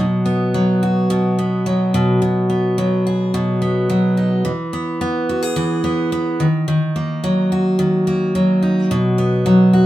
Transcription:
Already playing: F#3 F#4
0.00 B2
0.26 B3
0.54 F#3
0.83 F#4
1.10 B2
1.39 B3
1.66 F#3
1.94 B2
2.22 B2
2.50 B3
2.78 F#3
3.07 G#4
3.34 B2
3.62 B3
3.90 F#3
4.17 D#4
4.45 E3
4.73 B3
5.01 B3
5.29 F#4
5.43 G#4
5.56 E3
5.84 B3
6.12 B3
6.40 D#3
6.68 D#3
6.96 A#3
7.24 F#3
7.52 F#4
7.79 D#3
8.07 A#3
8.35 F#3
8.63 D#4
8.91 B2
9.18 B3
9.46 F#3
9.73 F#4

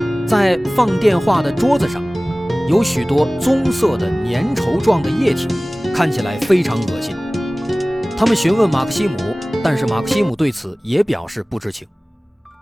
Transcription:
Already playing: A#2 C#3 F3 C#4 F4
0.30 F#4
0.42 A#2
0.65 C#3 G#4
0.88 A#2 A#4
1.11 F3 G#4
1.34 C#3 D#4
1.57 C#4 F4
1.80 F2 F4
2.03 F3
2.15 A4
2.27 F2
2.49 C3 A#4
2.72 F2 C5
2.96 F3 A4
3.18 C3 D#4
3.42 C4 F4
3.65 F2 F4
3.88 G#3
3.99 F#4
4.11 F2
4.34 C3 G#4
4.57 F2 A#4
4.80 F3 G#4
5.03 C3 D#4
5.26 C4 F4
5.50 C#3 A#3 C#4 F4, closed hi-hat, crash
5.73 closed hi-hat
5.84 F#4
5.96 closed hi-hat
6.19 G#4, closed hi-hat
6.42 A#4, snare, closed hi-hat
6.65 G#4, closed hi-hat
6.71 closed hi-hat
6.76 closed hi-hat
6.82 closed hi-hat
6.88 D#4, closed hi-hat
7.11 F4
7.34 F4, closed hi-hat
7.57 closed hi-hat, open hi-hat
7.65 F#4, closed hi-hat
7.73 closed hi-hat
7.80 closed hi-hat
8.03 G#4, closed hi-hat
8.11 closed hi-hat
8.19 closed hi-hat
8.26 A#4, snare, closed hi-hat
8.49 G#4
8.73 D#4, closed hi-hat
8.80 closed hi-hat
8.88 closed hi-hat
8.96 F4, closed hi-hat
9.19 A3 C4 F4, closed hi-hat
9.42 closed hi-hat
9.53 A4
9.65 closed hi-hat
9.88 A#4, closed hi-hat
10.11 C5, snare, closed hi-hat

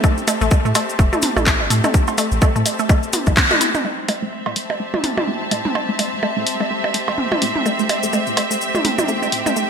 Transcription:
Already playing: C4 G4 E5 A5
0.04 A3, kick, percussion blips, cabasa
0.18 cabasa
0.27 A3, open hi-hat, percussion blips, cabasa
0.41 A1 A3, cabasa
0.51 kick, percussion blips, cabasa
0.65 A2 A3, cabasa
0.75 A3, open hi-hat, cowbell, percussion blips, cabasa
0.89 cabasa
0.99 E1 A3, kick, cabasa
1.13 A3, high tom, percussion blips, cabasa
1.22 open hi-hat, mid tom, cabasa
1.36 A1 A3, high tom, percussion blips, cabasa
1.46 A3, kick, clap, cabasa
1.60 G1, percussion blips
1.70 A2 A3, open hi-hat, cabasa
1.84 A3, mid tom, percussion blips, cabasa
1.94 kick, cabasa
2.07 A3, cowbell, cabasa
2.18 A3, open hi-hat, percussion blips, cabasa
2.32 A1, cabasa
2.42 A3, kick, percussion blips, cabasa
2.56 A2 A3, cabasa
2.66 open hi-hat, percussion blips, cabasa
2.79 A3, cabasa
2.89 A3, kick, percussion blips, cabasa
3.03 cabasa
3.13 B3, open hi-hat, high tom, cabasa
3.26 B1 E3, kick, percussion blips, cabasa
3.36 kick, clap, mid tom, cowbell, cabasa
3.50 A3, high tom, percussion blips, cabasa
3.61 E4, open hi-hat, cabasa
3.74 mid tom, percussion blips, cabasa
3.85 A3 C4, percussion blips
4.08 A3 E5, open hi-hat, percussion blips
4.22 A1 A3
4.46 A2 A3 G4, cowbell, percussion blips
4.56 A3, open hi-hat
4.62 A5
4.70 percussion blips
4.80 E1 A3
4.94 A3, high tom, percussion blips
5.04 open hi-hat, mid tom
5.17 A1 A3, high tom, percussion blips
5.28 A3
5.41 G1
5.51 A2 A3, open hi-hat, percussion blips
5.65 A3, mid tom
5.75 cowbell, percussion blips
5.89 A3
5.99 A3, open hi-hat, percussion blips
6.13 A1
6.23 A3, percussion blips
6.36 A2 A3
6.47 open hi-hat
6.60 A3, percussion blips
6.70 E1 A3
6.84 percussion blips
6.94 A3, open hi-hat
7.08 A1 A3, cowbell, percussion blips
7.18 mid tom
7.32 G1 A3, high tom, percussion blips
7.42 A2 A3, open hi-hat
7.56 mid tom
7.66 A3, percussion blips, cabasa
7.79 A3, cabasa
7.89 open hi-hat, percussion blips
7.99 A1 A3 G5, cabasa
8.13 A3, percussion blips, cabasa
8.27 A2, cabasa
8.37 A3, open hi-hat, cowbell, percussion blips
8.51 A3, cabasa
8.61 E1, cabasa
8.75 A3, high tom, percussion blips, cabasa
8.85 A3, open hi-hat, mid tom
8.98 A1, high tom, percussion blips, cabasa
9.08 A3, cabasa
9.22 G1 A3, percussion blips, cabasa
9.32 A2, open hi-hat
9.46 A3, mid tom, percussion blips, cabasa
9.56 A3, cabasa

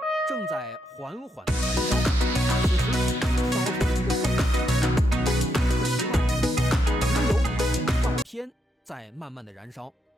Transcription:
0.02 D#5
1.47 B1 D#3 F#3 B3 D#4 F#4 B4, kick, crash, downlifter, shaker
1.62 D#5, muted clean electric guitar stroke, closed hi-hat, shaker
1.77 B3 D#4 F#4 B4, muted clean electric guitar stroke, open hi-hat, shaker
1.91 B1 F#3 B3 D#4 D#5, closed hi-hat, shaker
2.06 muted clean electric guitar stroke, kick, snare, clap, shaker
2.20 F#3 B3 D#4 F#4 B4, closed hi-hat, shaker
2.35 B1 F#3 B3 D#4 C#5, open hi-hat, shaker
2.50 B3 D#4 F#4 B4, muted clean electric guitar stroke, clap, closed hi-hat, shaker
2.64 muted clean electric guitar stroke, kick, shaker
2.78 B1 F#3 B3 D#4, closed hi-hat, shaker
2.93 F#3 B3 D#4 F#4 B4, clap, open hi-hat, shaker
3.08 muted clean electric guitar stroke, closed hi-hat, shaker
3.22 B2 F#3 B3 D#4 D#5, kick, snare, clap, shaker
3.37 B3 D#4 F#4 B4, muted clean electric guitar stroke, closed hi-hat, shaker
3.52 C#5, muted clean electric guitar stroke, open hi-hat, shaker
3.66 F#3 B3 D#4, closed hi-hat, shaker
3.80 B1 F#3 B3 C#4 D#4 F#4 B4, kick, shaker
3.95 muted clean electric guitar stroke, closed hi-hat, shaker
4.10 B3 D#4 F#4 B4, muted clean electric guitar stroke, open hi-hat, shaker
4.24 B1 F#3 B3 D#4 D#5, closed hi-hat, shaker
4.39 D#5, kick, snare, clap, shaker
4.53 F#3 B3 D#4 F#4 B4, closed hi-hat, shaker
4.68 B1 F#3 B3 D#4 C#5, open hi-hat, shaker
4.83 B3 D#4 F#4 B4, muted clean electric guitar stroke, clap, closed hi-hat, shaker
4.97 muted clean electric guitar stroke, kick, shaker
5.12 B1 F#3 B3 D#4, closed hi-hat, shaker
5.26 F#3 B3 D#4 F#4 G#4 B4, clap, open hi-hat, shaker
5.41 muted clean electric guitar stroke, closed hi-hat, shaker
5.55 B2 F#3 B3 D#4 B4, kick, snare, clap, shaker
5.70 B3 D#4 F#4 B4, muted clean electric guitar stroke, closed hi-hat, shaker
5.84 muted clean electric guitar stroke, open hi-hat, shaker
5.99 F#3 B3 D#4, closed hi-hat, shaker
6.13 B1 G#3 B3 D#4 G#4 B4, kick, shaker
6.28 D#5, muted clean electric guitar stroke, closed hi-hat, shaker
6.43 B3 D#4 G#4 B4, muted clean electric guitar stroke, open hi-hat, shaker
6.57 B1 B3 D#4 G#4 D#5, closed hi-hat, shaker
6.72 kick, snare, clap, shaker
6.86 B3 D#4 G#4 B4, closed hi-hat, shaker
7.01 B1 B3 D#4 G#4 C#5, open hi-hat, shaker
7.15 B3 D#4 G#4 B4, muted clean electric guitar stroke, clap, closed hi-hat, shaker
7.30 muted clean electric guitar stroke, kick, shaker
7.44 B1 B3 D#4 G#4, closed hi-hat, shaker
7.59 B3 D#4 G#4 B4, clap, open hi-hat, shaker
7.74 muted clean electric guitar stroke, closed hi-hat, shaker
7.88 B2 B3 D#4 G#4 D#5, kick, snare, clap, shaker
8.03 B3 D#4 G#4 B4, muted clean electric guitar stroke, closed hi-hat, shaker
8.17 C#5, muted clean electric guitar stroke, open hi-hat, shaker

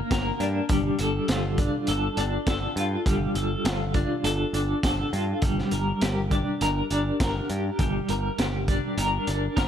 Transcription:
Already playing: A#3 D4 A#4
0.11 G1 A#4, kick, snare, closed hi-hat
0.40 G2 D4, closed hi-hat
0.69 G1 G3, kick, closed hi-hat
0.99 G1 A4, closed hi-hat
1.28 G1 F4, snare, closed hi-hat
1.58 D4, kick, closed hi-hat
1.87 G1 A4, closed hi-hat
2.17 G1 D4, closed hi-hat
2.47 G1 A4, kick, snare, closed hi-hat
2.76 G2 F4, closed hi-hat
3.06 G1 G3, kick, closed hi-hat
3.35 G1 A4, closed hi-hat
3.65 G1 F4, snare, closed hi-hat
3.94 D4, kick, closed hi-hat
4.24 G1 A4, closed hi-hat
4.53 G1 D4, closed hi-hat
4.83 G1 A4, kick, snare, closed hi-hat
5.13 G2 F4, closed hi-hat
5.42 G1 G3, kick, closed hi-hat
5.58 snare
5.71 G1 A#4, closed hi-hat
6.01 G1 G4, snare, closed hi-hat
6.31 D4, kick, closed hi-hat
6.61 G1 A#4, closed hi-hat
6.90 G1 D4, closed hi-hat
7.20 G1 A#4, kick, snare, closed hi-hat
7.50 G2 G4, closed hi-hat
7.79 G1 G3, kick, closed hi-hat
8.09 G1 A#4, closed hi-hat
8.39 G1 G4, snare, closed hi-hat
8.68 D4, kick, closed hi-hat
8.97 G1 A#4, closed hi-hat
9.27 G1 D4, closed hi-hat
9.56 G1 A#4, kick, snare, closed hi-hat

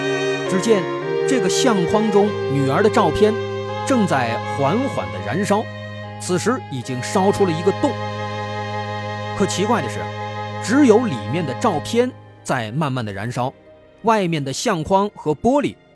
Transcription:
Already playing: C#3 G4 A#4 D#5
0.46 F4 A#4 C#5
1.01 D#3 G4 A#4
1.94 G#4
2.26 G#2 G4 C5
3.67 G#4 C5
4.43 C#5
5.21 D#5
6.03 G#4
6.87 G#2 G#4 C5 D#5

